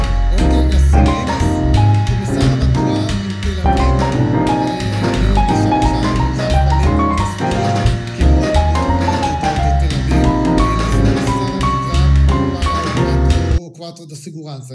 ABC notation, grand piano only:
X:1
M:4/4
L:1/8
Q:"Swing" 1/4=176
K:Dblyd
V:1 name="Grand piano"
[dfad'] z4 g c' b- | b2 a3 z3 | z4 z g c' b- | b2 a3 z2 a |
g a b c' b e g b | (3c' d' c' b g f2 z2 | z e a c' b =a _a g | f z3 _c'2 d'2- |
d' z _c'2 d'3 z | c'2 d'3 z3 |]
V:2 name="Grand piano" clef=bass
z2 [C,F,B,E] z2 [B,,E,A,D] z2 | [C,F,B,E]3 z2 [D,G,CF] z2 | [C,F,B,E] z4 [G,CDF]3 | [_C,_F,=A,=D] [=C,=F,B,E]2 z2 [C,F,B,F] z2 |
[C,F,B,E]4- [C,F,B,E] z3 | [B,,E,A,D] z2 [C,F,B,C]3 z2 | [C,F,B,E] z2 [F,B,CD]3 z2 | z3 [C,F,B,E]2 [C,F,B,E] z2 |
[D,G,CF]4- [D,G,CF] z3 | [D,G,CF] z3 [C,F,B,F]3 z |]